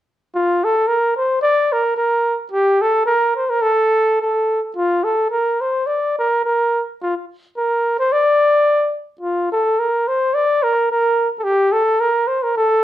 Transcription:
0.35 F4
0.64 A4
0.88 A#4
1.17 C5
1.42 D5
1.73 A#4
1.97 A#4
2.52 G4
2.82 A4
3.06 A#4
3.36 C5
3.50 A#4
3.62 A4
4.21 A4
4.76 F4
5.04 A4
5.31 A#4
5.61 C5
5.86 D5
6.19 A#4
6.45 A#4
7.02 F4
7.57 A#4
7.99 C5
8.12 D5
9.21 F4
9.52 A4
9.79 A#4
10.08 C5
10.34 D5
10.63 A#4
10.91 A#4
11.39 A4
11.44 G4
11.72 A4
12.01 A#4
12.28 C5
12.43 A#4
12.57 A4

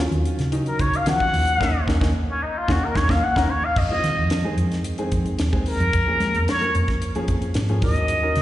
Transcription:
Already playing: D#2
0.00 D#3 F#3 C#4 F4
0.11 D#2, closed hi-hat
0.26 closed hi-hat
0.39 C#3, snare, closed hi-hat
0.52 D#3 F#3 C#4 D#4, closed hi-hat
0.66 A#4, closed hi-hat
0.79 C#2 C#5, kick, closed hi-hat
0.94 F5, muted fingered electric bass stroke, closed hi-hat
1.06 D#3 F3 F#3 C#4 F#5, snare, closed hi-hat
1.20 muted fingered electric bass stroke, kick
1.34 D#2, open hi-hat
1.47 closed hi-hat
1.60 D#2 A#3 C#4 D#4, kick, snare
1.87 D#2 A#3 C#4 D#4, kick, snare
2.00 D#2 A#3 C#4 D#4, kick, snare
2.31 C#4
2.43 D#4
2.58 F4
2.68 D#2 A#3 C#4 D#4 F#4, kick, snare
2.84 A#4
2.95 D#2 A#3 C#4 D#4 C#5, kick, snare
3.08 D#2 A#3 C#4 D#4 F5, kick, snare
3.24 F#5
3.36 D#2 A#3 C#4 D#4 A#4, kick, snare
3.50 C#5
3.64 F5
3.76 F2 D#5, kick, crash
3.89 D#3 G#3 C4 F4
4.04 D#3, snare, closed hi-hat
4.18 F2
4.30 snare, closed hi-hat
4.44 D#3 G#3 C4 G#4
4.57 F2, closed hi-hat
4.72 snare, closed hi-hat
4.84 closed hi-hat
4.98 D#3 G#3 C4 G#4, muted fingered electric bass stroke, closed hi-hat
5.12 F2, kick, closed hi-hat
5.26 closed hi-hat
5.39 D#2, snare, closed hi-hat
5.52 D#3 G#3 C4 G#4, kick
5.66 A#4, open hi-hat
5.80 F2, closed hi-hat
5.93 F2, kick, closed hi-hat
6.07 F3 A#3 C#4 G#4
6.20 G#3, snare, closed hi-hat
6.34 F2, closed hi-hat
6.48 C#5, snare, closed hi-hat
6.61 F3 A#3 C#4 A#4, closed hi-hat
6.75 F2, closed hi-hat
6.88 kick, snare, closed hi-hat
7.02 closed hi-hat
7.15 F3 A#3 C#4 G#4, muted fingered electric bass stroke, closed hi-hat
7.28 F2, kick, closed hi-hat
7.42 closed hi-hat
7.54 G#2, snare, closed hi-hat
7.69 F3 A#3 C#4 G#4, closed hi-hat
7.82 D#2 F#3 C#4 D#4 A#4 D#5, kick, open hi-hat
7.96 closed hi-hat
8.08 closed hi-hat
8.22 F#3 C#4 D#4 A#4
8.36 C#3, snare, closed hi-hat

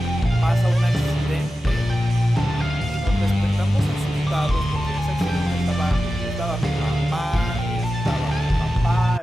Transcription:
Already playing: F1 F2 G5
0.22 A#1 A#2 F5, kick, open hi-hat
0.49 D5
0.68 open hi-hat
0.72 D5
0.94 D1 D2, snare, open hi-hat
1.17 snare
1.39 open hi-hat
1.64 A#1 A#2 D5, kick, open hi-hat
1.90 G5
2.10 open hi-hat
2.36 D1 D2 A5, snare, open hi-hat
2.61 F5
2.81 D1 D2, open hi-hat
3.07 G1 G2, kick, open hi-hat
3.52 open hi-hat
3.78 D1 D2, snare, open hi-hat
4.02 snare
4.23 D6, open hi-hat
4.49 D1 D2 C6, kick, open hi-hat
4.75 A5
4.94 open hi-hat
4.98 G#5
5.20 F1 F2 G5, snare, open hi-hat
5.46 F5
5.65 open hi-hat
5.71 D5
5.91 A#1 A#2 D5, kick, open hi-hat
6.36 open hi-hat
6.62 D1 D2 F5, snare, open hi-hat
7.08 open hi-hat
7.13 G5
7.33 A#1 A#2 F5, kick, open hi-hat
7.59 G5
7.79 open hi-hat
7.84 A5
8.05 D1 D2, snare, open hi-hat
8.31 A5
8.50 D#1 D#2, kick, open hi-hat
8.76 A#1 A#2, kick, open hi-hat

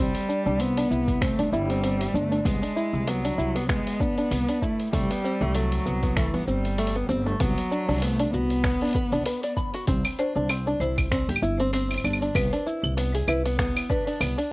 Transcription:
Already playing: C2 C4
0.00 G3
0.07 cabasa
0.11 open hi-hat, cabasa
0.16 cabasa
0.29 D4, cabasa
0.46 C2 D4, cabasa
0.60 B3 C4, open hi-hat, cabasa
0.77 D4, open hi-hat, cabasa
0.91 C2 E4, cabasa
1.08 kick, open hi-hat, cabasa
1.22 A3 C4, finger snap, kick, open hi-hat, cabasa
1.39 G1 D4, open hi-hat
1.52 G1 G3 E4, cabasa
1.70 C4, open hi-hat, cabasa
1.83 C4, open hi-hat, cabasa
2.01 open hi-hat, cabasa
2.14 G1 A3 D4, cabasa
2.32 D4, open hi-hat, cabasa
2.45 C2 G#3 B3, kick, open hi-hat, cabasa
2.62 D4, open hi-hat, cabasa
2.76 E4, cabasa
2.93 C2, cabasa
3.08 F#3 B3, open hi-hat, cabasa
3.25 D4, open hi-hat, cabasa
3.38 C2 E4, cabasa
3.56 B3, open hi-hat, cabasa
3.69 G#3 B3, finger snap, kick, open hi-hat, cabasa
3.87 open hi-hat, cabasa
3.91 cabasa
3.94 cabasa
3.98 D4, kick, cabasa
4.01 B3, cabasa
4.14 D4, open hi-hat, cabasa
4.18 cabasa
4.31 C2 B3, open hi-hat, cabasa
4.48 D4, open hi-hat, cabasa
4.62 A3 E4, kick, cabasa
4.79 open hi-hat
4.87 cabasa
4.93 C2 G3 A3, kick, open hi-hat, cabasa
5.10 B3, open hi-hat, cabasa
5.24 C4, cabasa
5.41 C2 A3, cabasa
5.54 F#3 A3, open hi-hat, cabasa
5.72 open hi-hat, cabasa
5.86 C2 B3, cabasa
6.03 B3, kick, open hi-hat, cabasa
6.17 E3 A3, finger snap, kick, open hi-hat, cabasa
6.34 G1 B3, open hi-hat, cabasa
6.47 G1 G3 C4, cabasa
6.65 open hi-hat, cabasa
6.78 A3, open hi-hat, cabasa
6.87 open hi-hat
6.96 B3
7.09 G1 C4, cabasa
7.26 A3, cabasa
7.40 C2 F#3 B3, kick, open hi-hat, cabasa
7.58 open hi-hat, cabasa
7.71 D4, cabasa
7.88 C2 D4, open hi-hat, cabasa
7.91 open hi-hat
7.92 open hi-hat
7.94 open hi-hat
7.96 open hi-hat
7.98 open hi-hat
8.00 open hi-hat
8.02 A3 B3, open hi-hat
8.19 D4, open hi-hat, cabasa
8.33 C2 B3 F#4, cabasa
8.50 open hi-hat, cabasa
8.64 B3, finger snap, kick, open hi-hat, cabasa
8.81 D4, open hi-hat, cabasa
8.83 open hi-hat
8.85 open hi-hat
8.87 open hi-hat
8.89 open hi-hat
8.91 open hi-hat
8.93 B4, kick, open hi-hat, cabasa
9.12 C2 D4, open hi-hat, cabasa
9.15 cabasa
9.20 cabasa
9.22 cabasa
9.24 B4, open hi-hat, cabasa
9.26 cabasa
9.43 D5, open hi-hat, cabasa
9.57 B5, kick, cabasa
9.74 F#4, open hi-hat, cabasa
9.87 C2 C4, kick, open hi-hat, cabasa
10.05 open hi-hat, cabasa, claves
10.19 D4 C5, cabasa
10.36 C2 D4, cabasa
10.49 C4, open hi-hat, cabasa, claves
10.67 D4, cabasa
10.80 C2 E4 C5, cabasa
10.98 kick, open hi-hat, cabasa, claves
11.11 C4, finger snap, kick, open hi-hat, cabasa
11.28 G1 G4, open hi-hat, cabasa
11.36 claves
11.42 G1 E4, cabasa
11.60 C4, open hi-hat, cabasa
11.73 C4 C5, open hi-hat, cabasa
11.91 open hi-hat, cabasa, claves
11.94 open hi-hat, claves
12.00 open hi-hat
12.04 G1 D4, open hi-hat, cabasa, claves
12.10 open hi-hat, claves
12.15 open hi-hat
12.22 D4, open hi-hat, cabasa
12.35 C2 B3 B4, kick, open hi-hat, cabasa, claves
12.53 D4, open hi-hat, cabasa
12.66 E4, cabasa
12.83 C2, cabasa, claves
12.97 B3, open hi-hat, cabasa
13.15 G#4, open hi-hat, cabasa
13.28 C2 E4 B4, cabasa, claves
13.45 B3, open hi-hat, cabasa
13.59 B3, finger snap, kick, open hi-hat, cabasa
13.77 open hi-hat, cabasa, claves
13.90 D4 B4, kick, cabasa
14.07 D4, open hi-hat, cabasa
14.21 C2 B3, open hi-hat, cabasa, claves
14.38 D4, open hi-hat, cabasa

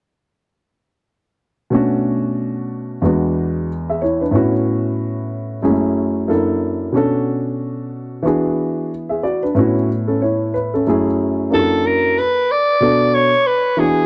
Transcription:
1.70 B2 A3 C#4 D4
1.75 F#4
3.02 E2 G#3 B3 D4 F#4
3.90 G#4 E5
4.02 E4 C#5
4.21 D4 B4
4.31 A2 B3 C#4 E4
4.36 F#4
5.62 F#2 G#3 C#4 E4 G#4
5.69 A3
6.28 F#2 A#3 D4 E4 A4
6.92 B2 C#4 D4 F#4
6.97 A4
8.23 E3 B3 D4 F#4
8.27 G#4
9.09 G#4 E5
9.23 F#4 D5
9.43 D4 B4
9.55 A2 B3 C#4 E4
9.59 F#4
10.08 C#4 A4
10.22 E4 C#5
10.54 B4
10.74 C#4 A4
10.87 F#2 A3 C#4 E4 G#4
11.50 F#2 A#3 D4 E4 G4
11.54 A4
11.59 F#4
11.87 A#4
12.19 B4
12.51 D5
12.80 B2 B3 D4 F#4 A4
13.15 C#5
13.47 B4
13.77 E3 B3 D4 F#4 G#4

